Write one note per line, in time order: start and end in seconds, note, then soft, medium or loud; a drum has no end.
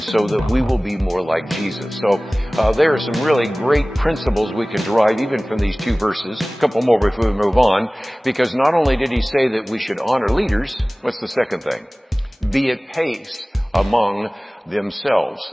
0.08 cross-stick medium
0.08 closed hi-hat medium
0.08 high tom medium
0.18 cross-stick medium
0.18 closed hi-hat medium
0.18 high tom medium
0.28 closed hi-hat medium
0.28 mid tom medium
0.39 0.57 A1 loud
0.39 cross-stick medium
0.39 mid tom medium
0.49 kick medium
0.49 closed hi-hat medium
0.59 0.68 F1 loud
0.59 mid tom medium
0.69 7.18 B2 medium
0.69 7.18 G3 medium
0.69 7.18 E4 medium
0.69 7.18 G4 medium
0.69 kick loud
0.69 closed hi-hat medium
0.90 closed hi-hat medium
1.00 kick medium
1.10 closed hi-hat medium
1.51 snare loud
1.51 closed hi-hat medium
1.71 closed hi-hat medium
1.82 closed hi-hat medium
1.92 closed hi-hat medium
2.12 closed hi-hat medium
2.32 kick loud
2.32 closed hi-hat medium
2.53 snare medium
2.53 closed hi-hat medium
2.63 kick medium
2.73 closed hi-hat medium
3.14 snare loud
3.14 closed hi-hat medium
3.34 closed hi-hat medium
3.45 closed hi-hat medium
3.55 closed hi-hat medium
3.75 kick medium
3.75 closed hi-hat medium
3.96 kick loud
3.96 closed hi-hat medium
4.16 closed hi-hat soft
4.26 kick medium
4.37 closed hi-hat medium
4.77 snare loud
4.77 closed hi-hat medium
4.98 closed hi-hat medium
5.08 closed hi-hat medium
5.18 closed hi-hat medium
5.39 closed hi-hat soft
5.59 kick loud
5.59 closed hi-hat medium
5.79 snare medium
5.79 closed hi-hat soft
5.90 kick medium
6.00 closed hi-hat medium
6.41 snare loud
6.41 closed hi-hat medium
6.61 closed hi-hat soft
6.71 closed hi-hat soft
6.81 closed hi-hat medium
7.02 kick medium
7.02 closed hi-hat soft
7.22 kick loud
7.22 closed hi-hat medium
7.43 closed hi-hat soft
7.53 kick medium
7.63 closed hi-hat medium
8.04 closed hi-hat medium
8.24 closed hi-hat soft
8.35 closed hi-hat soft
8.45 closed hi-hat medium
8.65 closed hi-hat soft
8.85 kick loud
8.85 closed hi-hat medium
9.06 closed hi-hat soft
9.16 kick medium
9.26 closed hi-hat medium
9.67 closed hi-hat medium
9.88 closed hi-hat soft
9.98 closed hi-hat soft
10.08 closed hi-hat medium
10.28 kick medium
10.28 closed hi-hat soft
10.49 kick loud
10.49 closed hi-hat medium
10.69 closed hi-hat soft
10.80 kick medium
10.90 closed hi-hat medium
11.30 closed hi-hat medium
11.51 closed hi-hat soft
11.61 closed hi-hat soft
11.71 closed hi-hat medium
11.92 closed hi-hat soft
12.12 kick loud
12.12 closed hi-hat medium
12.32 closed hi-hat soft
12.43 kick medium
12.53 closed hi-hat medium
12.94 closed hi-hat medium
13.14 closed hi-hat medium
13.25 closed hi-hat medium
13.35 closed hi-hat medium
13.55 kick medium
13.55 closed hi-hat medium
13.75 kick loud
13.75 snare loud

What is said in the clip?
so that we will be more like Jesus. So uh, there are some really great principles we can derive even from these two verses. A couple more before we move on, because not only did he say that that we should honor leaders, what's the second thing? Be at pace among themselves,